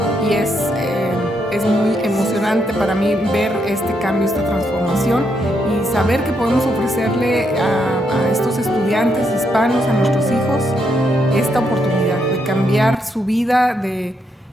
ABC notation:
X:1
M:3/4
L:1/8
Q:1/4=111
K:Dm
V:1 name="Violin section"
f2 f2 d2 | e4 f2 | f2 a2 f2 | g2 b2 a2 |
[K:Dphr] a2 f2 =e2 | ^f4 g2 | g2 g2 a2 | a2 a e' d' c' |]
V:2 name="Violin section"
f2 d2 d2 | e4 d2 | c4 f2 | e2 c2 c d |
[K:Dphr] c2 c2 A2- | A2 d2 d2 | e2 e2 e2 | d4- d z |]
V:3 name="Viola section"
A2 F2 F2 | G2 A2 A2 | A6 | G2 G2 F2 |
[K:Dphr] A4 A2 | A4 G2 | G2 G2 c2 | A4- A z |]
V:4 name="Bassoon"
A, E D C B, A, | G, F, E, G, F, D | C G F E D C | B, A, G, B, A, z |
[K:Dphr] C G F E ^C =B, | C G ^F E D B, | G, D C B, A, G, | ^F,4 z2 |]
V:5 name="Harpsichord"
[A,DF]6 | [A,^CE]4 [A,DF]2 | [A,CF]6 | [CE]4 [A,CF]2 |
[K:Dphr] [A,CE]4 [A,^C]2 | [A,D]4 D2 | [CE]4 [A,CE]2 | [A,D]6 |]
V:6 name="Harpsichord" clef=bass
D,2 C,2 B,,2 | A,,2 A,2 D,,2 | F,,2 E,,2 D,,2 | C,,2 E,,2 F,,2 |
[K:Dphr] C,2 A,,2 ^C,2 | C,2 A,,2 B,,2 | C,2 G,,2 C,2 | D,2 E,2 C,2 |]
V:7 name="Cello section" clef=bass
D,2 C,2 B,,2 | A,,2 A,2 D,,2 | F,,2 E,,2 D,,2 | C,,2 E,,2 F,,2 |
[K:Dphr] C,2 A,,2 ^C,2 | C,2 A,,2 B,,2 | C,2 G,,2 C,2 | D,2 E,2 C,2 |]